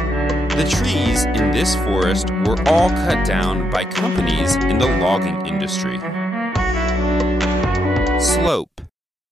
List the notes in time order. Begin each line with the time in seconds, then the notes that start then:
Already playing: B1 F#3
0.07 D3 F#3
0.30 cross-stick, closed hi-hat
0.51 D3 F#3, clap, closed hi-hat
0.73 F#2 F#3, kick
0.84 closed hi-hat
0.94 B3 D4
1.06 B1, kick
1.16 F#5, closed hi-hat
1.37 D3 F#3, closed hi-hat
1.59 F#3
1.81 F#3
2.02 G3, cross-stick, closed hi-hat
2.24 F#3
2.45 B1 F#3, kick, closed hi-hat
2.57 E3, closed hi-hat
2.67 F#2 F#3 D4, clap
2.78 B1, kick, closed hi-hat
2.88 F#5, closed hi-hat
3.00 C#2
3.10 F#1 F#3 A#3, kick, closed hi-hat
3.32 F#3 G3
3.43 closed hi-hat
3.53 E1 F#3
3.75 cross-stick, closed hi-hat
3.96 F#3, clap, closed hi-hat
4.18 F#1 F#3 A#3, kick
4.30 closed hi-hat
4.39 F#2 C#4
4.51 F#1, kick
4.61 F#4, closed hi-hat
4.73 F#2
4.83 E3, kick, snare
5.05 F#3
5.48 G3
5.69 F#3
6.02 E3
6.12 F#3
6.34 A#3
6.55 B1 D3 F#3 B3 F#4, kick, closed hi-hat, crash
6.77 F#3 E4
6.88 closed hi-hat
6.98 F#3 D4
7.20 cross-stick, closed hi-hat
7.42 F#3 D4, clap, closed hi-hat
7.63 F#2 F#3 F#4, kick
7.75 closed hi-hat
7.85 D4 B4
7.96 B1, kick
8.06 F#5, closed hi-hat
8.28 F#3 D4, closed hi-hat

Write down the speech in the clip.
The trees in this forest were all cut down by companies in the logging industry. Slope.